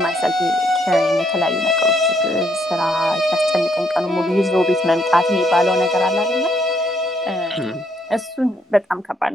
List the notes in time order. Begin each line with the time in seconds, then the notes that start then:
Already playing: E5
0.17 F#5
0.93 D5
1.19 E5
2.41 D#5
4.09 E4
4.34 B4 E5